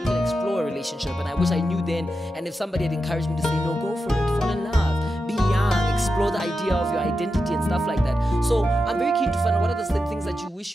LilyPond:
<<
  \new Staff \with { instrumentName = "Bouzouki" } { \time 4/4 \key bes \minor \tempo 4 = 92 ees'4. des'2 r8 | \key aes \dorian r4 bes'4 aes'8 ges'8 bes'4 | ges'8 f'4 ees'4 r4. | r1 | }
  \new Staff \with { instrumentName = "Accordion" } { \time 4/4 \key bes \minor bes2.~ bes8 r8 | \key aes \dorian bes1 | ces'4 ees'4 f'4 ees'4 | d'4 f'2 d'4 | }
  \new Staff \with { instrumentName = "Nylon-string guitar" } { \time 4/4 \key bes \minor bes4 <bes' c'' des''>4 f4 <bes' c'' des''>4 | \key aes \dorian ees8 bes8 ees8 bes8 ees8 bes8 ees8 bes8 | aes8 aes8 aes8 aes8 aes8 aes8 aes8 aes8 | bes8 f'8 d''8 f'8 d''8 f'8 d''8 f'8 | }
  \new Staff \with { instrumentName = "Upright bass" } { \clef bass \time 4/4 \key bes \minor bes,,8 r4 f,8 f,2 | \key aes \dorian ees,2 bes,,4 ees,4 | aes,,2 ees,4 ees,4 | bes,,2 f,4 d,4 | }
>>